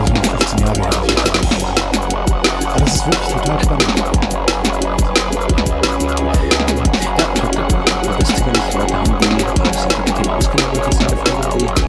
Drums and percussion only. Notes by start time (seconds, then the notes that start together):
0.07 kick, closed hi-hat
0.15 snare, closed hi-hat
0.24 snare, closed hi-hat, cabasa
0.41 snare, closed hi-hat
0.49 cabasa
0.58 kick, closed hi-hat, cabasa
0.66 closed hi-hat, cabasa
0.75 closed hi-hat
0.83 closed hi-hat
0.92 snare, closed hi-hat, cabasa
1.09 snare, closed hi-hat
1.17 snare
1.26 snare, closed hi-hat, cabasa
1.34 snare, closed hi-hat, cabasa
1.43 kick, closed hi-hat, crash
1.51 snare
1.60 closed hi-hat, cabasa
1.77 snare, closed hi-hat
1.94 snare, closed hi-hat, cabasa
2.02 cabasa
2.10 closed hi-hat
2.27 kick, closed hi-hat, cabasa
2.44 snare, closed hi-hat
2.61 closed hi-hat, cabasa
2.70 cabasa
2.78 kick, closed hi-hat
2.87 snare
2.95 kick, closed hi-hat, cabasa
3.12 snare, closed hi-hat
3.29 closed hi-hat, cabasa
3.38 cabasa
3.46 closed hi-hat
3.63 kick, closed hi-hat, cabasa
3.80 snare, closed hi-hat
3.89 snare
3.97 snare, closed hi-hat, cabasa
4.05 cabasa
4.14 kick, closed hi-hat
4.22 snare
4.31 closed hi-hat, cabasa
4.48 snare, closed hi-hat
4.65 snare, closed hi-hat, cabasa
4.73 cabasa
4.82 closed hi-hat
4.99 kick, closed hi-hat, cabasa
5.16 snare, closed hi-hat
5.32 closed hi-hat, cabasa
5.41 cabasa
5.49 kick, closed hi-hat
5.58 snare, closed hi-hat
5.66 kick, closed hi-hat, cabasa
5.83 snare, closed hi-hat
5.92 cabasa
6.00 closed hi-hat, cabasa
6.09 cabasa
6.17 closed hi-hat
6.34 kick, closed hi-hat, cabasa
6.51 snare, closed hi-hat
6.60 snare
6.68 snare, closed hi-hat, cabasa
6.77 cabasa
6.85 kick, closed hi-hat
6.93 snare
7.02 closed hi-hat, cabasa
7.19 snare, closed hi-hat
7.36 snare, closed hi-hat, cabasa
7.44 cabasa
7.53 closed hi-hat
7.70 kick, closed hi-hat, cabasa
7.87 snare, closed hi-hat
8.04 closed hi-hat, cabasa
8.12 cabasa
8.21 kick, closed hi-hat
8.29 snare
8.38 kick, closed hi-hat, cabasa
8.55 snare, closed hi-hat
8.71 closed hi-hat, cabasa
8.80 cabasa
8.88 closed hi-hat
9.05 kick, closed hi-hat, cabasa
9.22 snare, closed hi-hat
9.31 snare
9.39 snare, closed hi-hat, cabasa
9.48 cabasa
9.56 kick, closed hi-hat
9.65 snare
9.73 closed hi-hat, cabasa
9.90 snare, closed hi-hat
10.07 snare, closed hi-hat, cabasa
10.16 cabasa
10.24 closed hi-hat
10.41 kick, closed hi-hat, cabasa
10.58 snare, closed hi-hat
10.75 closed hi-hat, cabasa
10.83 cabasa
10.92 kick, closed hi-hat
11.00 snare, closed hi-hat
11.09 kick, closed hi-hat, cabasa
11.26 snare, closed hi-hat
11.34 cabasa
11.43 closed hi-hat, cabasa
11.51 closed hi-hat, cabasa
11.60 closed hi-hat
11.68 closed hi-hat
11.77 kick, snare, closed hi-hat, cabasa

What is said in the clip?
ist irgendwie 15 Jahre her, dass ich mich da reingelesen hatte. Ja. Aber das ist wirklich total spannend, ähm, äh, wie sie das gemacht haben. Ja, ja du wirst sicherlich Leute haben, die äh, sich mit dem Thema auskennen, dann kannst du mal eine Folge über die, die